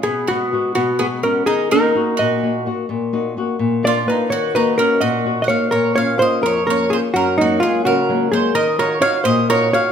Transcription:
<<
  \new Staff \with { instrumentName = "Hollow-body jazz guitar" } { \time 6/8 \key ees \minor \tempo 4. = 85 aes'8 ges'4 ges'8 aes'8 bes'8 | aes'8 bes'4 ees''4~ ees''32 r16. | r2 d''8 ces''8 | des''8 ces''8 bes'8 ees''8.~ ees''32 ees''32 des''8 |
\key bes \minor bes'8 des''8 c''8 bes'8 bes'8 aes'8 | ges'8 ees'8 f'8 ges'4 aes'8 | bes'8 bes'8 des''8 c''8 bes'8 des''8 | }
  \new Staff \with { instrumentName = "Mandolin" } { \time 6/8 \key ees \minor ces'8 ces'4 ces'8 ces'8 des'8 | ees'8 ees'4 ges'4~ ges'32 r16. | r2 f'8 ees'8 | ges'8 ees'8 des'8 ges'8.~ ges'32 ges''32 f''8 |
\key bes \minor des''8 f''8 ees''8 des''8 des''8 c''8 | bes'8 ges'8 aes'8 bes'4 c''8 | ees''8 des''8 f''8 ees''8 des''8 f''8 | }
  \new Staff \with { instrumentName = "Nylon-string guitar" } { \time 6/8 \key ees \minor ces8 <aes ces' ges'>8 <aes ces' ges'>8 ces8 <aes ces' ges'>8 <aes ces' ges'>8 | ees8 <bes ees' ges'>8 <bes ees' ges'>8 bes,8 <bes ees' ges'>8 <bes ees' ges'>8 | bes,8 <bes ees' ges'>8 <bes ees' ges'>8 bes,8 <bes d' f'>8 <bes d' f'>8 | ees8 <bes ees' ges'>8 <ees' ges'>8 bes,8 <bes ees' ges'>8 <bes ees' ges'>8 |
\key bes \minor bes,8 <bes des' f'>8 <bes des' f'>8 f,8 <bes des' f'>8 <bes des' f'>8 | ges,8 <ges aes bes>8 <ges aes bes>8 des8 <ges aes bes>8 <ges aes bes>8 | ees8 <ees' f' ges'>8 <ees' f' ges'>8 bes,8 <ees' f' ges'>8 <ees' f' ges'>8 | }
>>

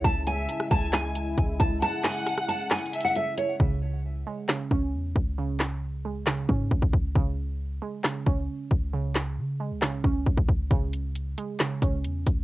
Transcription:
<<
  \new Staff \with { instrumentName = "Nylon-string guitar" } { \time 4/4 \key cis \minor \tempo 4 = 135 a''8 gis''4 a''8 gis''4. a''8 | a''8 gis''4 a''8 gis''8. fis''16 e''8 cis''8 | r1 | r1 |
r1 | r1 | r1 | }
  \new Staff \with { instrumentName = "Violin section" } { \time 4/4 \key cis \minor r8 e''4 gis''4. r4 | fis''2~ fis''8 e''8 r4 | r1 | r1 |
r1 | r1 | r1 | }
  \new Staff \with { instrumentName = "Analog synth pad" } { \clef bass \time 4/4 \key cis \minor <cis gis e'>1~ | <cis gis e'>1 | r1 | r1 |
r1 | r1 | r1 | }
  \new Staff \with { instrumentName = "Synth pluck" } { \clef bass \time 4/4 \key cis \minor r1 | r1 | cis4. gis8 cis8 cis'4. | cis4. gis8 cis8 cis'4. |
cis4. gis8 cis8 cis'4. | cis4. gis8 cis8 cis'4. | cis4. gis8 cis8 cis'4. | }
  \new Staff \with { instrumentName = "808-style bass" } { \clef bass \time 4/4 \key cis \minor cis,4 r8 cis,4. cis,8 cis,8 | r1 | cis,4. r4 cis,8 e,8 cis,8~ | cis,2~ cis,8 gis,8 cis,16 cis,16 cis,8 |
cis,4. r4 cis,8 r8 cis,8~ | cis,4 cis8. cis,8. cis,8 cis,16 cis,16 cis,8 | cis,4. r4 cis,8 e,8 cis,8 | }
  \new DrumStaff \with { instrumentName = "Drums" } \drummode { \time 4/4 <hh bd>8 hh8 hh16 ss16 <hh bd>8 <hc hh sn>8 hh8 <hh bd>8 <hh bd>8 | hh8 <hc hho sn>8 <hh ss>16 ss16 hh8 \tuplet 3/2 { <hc hh sn>16 hh16 hh16 hh16 hh16 hh16 } hh8 hh8 | bd4 r4 <hc sn>8 bd8 r8 bd8 | r8 <hc sn>8 r4 <hc sn>8 bd8 bd16 bd16 bd8 |
bd4 r4 <hc sn>8 bd8 r8 bd8 | r8 <hc sn>8 r4 <hc sn>8 bd8 bd16 bd16 bd8 | <hh bd>8 hh8 hh8 hh8 <hc hh sn>8 <hh bd>8 hh8 <hh bd>8 | }
>>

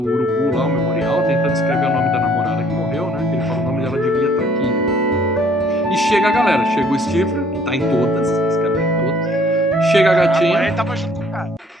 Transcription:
<<
  \new Staff \with { instrumentName = "Clarinet" } { \time 4/4 \key a \major \tempo 4 = 62 a'8 b'8 cis''8. fis''4 r4 r16 | a'8 b'4 d''8 a''4. r8 | a'4 b'8 cis''8 e''4 r4 | }
  \new Staff \with { instrumentName = "Steel-string acoustic guitar" } { \time 4/4 \key a \major << { r16 e'16 cis'16 e'16 a'16 e'16 cis'16 e'8 e'16 cis'16 e'16 a'16 e'8. | r16 d'16 a16 d'16 a'16 d'16 a16 d'8 d'16 a16 d'16 a'16 d'8 d'16 | <e cis' e'>8 e'2 cis'4. | } \\ { a,8 e8. e8. a,8 e8. e16 gis,16 a,16 | b,8 fis8. fis,8. b,8 fis8. fis,8. | a,4 e4 e4 gis,8 a,8 | } >> }
>>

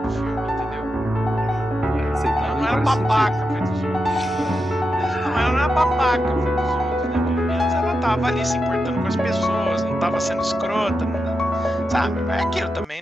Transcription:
\new Staff \with { instrumentName = "Grand piano" } { \time 4/4 \key d \lydian \tempo 4 = 133 << { r4 a''8 r2 r8 | r4 a''8 r2 r8 | r4 a''8 r2 r8 | \key e \mixolydian r4 b''8 r2 r8 |
r4 gis''8 r2 r8 | r4 cis'''8 r2 r8 | r4 cis'''8 r4. b''8 r8 | } \\ { a,,16 cis'16 a'16 fis''8 fis''16 a'16 cis'16 a,,16 a,16 a'16 fis''16 a''16 fis''16 a'16 cis'16 | d,16 d'16 a'16 fis''8 fis''16 a'16 d'16 a,16 d'16 a'16 fis''16 a''16 fis''16 a'16 d'16 | fis,16 d'16 a'16 fis''8 fis''16 a'16 d'16 fis,16 fis16 a'16 fis''16 a''16 fis''16 a'16 d'16 | d,16 b16 b'16 fis''8 fis''16 b'16 b16 d,16 d16 b'16 fis''16 b''16 fis''16 b'16 b16 |
e,16 b16 gis'16 e''8 e''16 gis'16 b16 b,16 b16 gis'16 e''16 gis''16 e''16 gis'16 b16 | fis,16 a16 cis''16 e''8 e''16 cis''16 a16 cis16 a16 cis''16 e''16 cis'''16 e''16 cis''16 a16 | e,16 a16 cis''16 e''8 e''16 cis''16 a16 e,16 gis16 b'16 e''8 e''16 b'16 gis16 | } >> }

